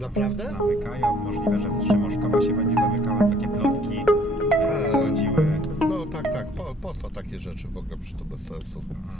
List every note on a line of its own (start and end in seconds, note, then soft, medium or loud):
0.16 3.61 B2 medium
0.16 1.46 G#3 medium
0.16 3.61 A#3 medium
0.16 3.61 D#4 medium
0.16 3.61 G#4 medium
0.60 2.32 G#4 medium
1.03 2.76 G#5 loud
1.47 1.89 G#3 medium
1.90 3.19 G#3 medium
2.33 3.64 G#4 medium
2.77 3.64 G#5 loud
3.21 3.64 G#3 medium
3.64 7.08 C#3 medium
3.64 5.36 G#3 medium
3.64 4.93 C#4 medium
3.64 5.36 E4 medium
3.64 5.36 G#4 medium
4.08 5.38 G#4 loud
4.51 5.38 E5 medium
4.94 5.38 C#4 medium
5.38 6.67 D#3 medium
5.38 7.10 A#3 medium
5.38 7.10 D#4 medium
5.38 7.10 F#4 medium
5.81 7.12 D#4 medium
6.25 7.12 D#5 loud
6.68 7.12 D#3 medium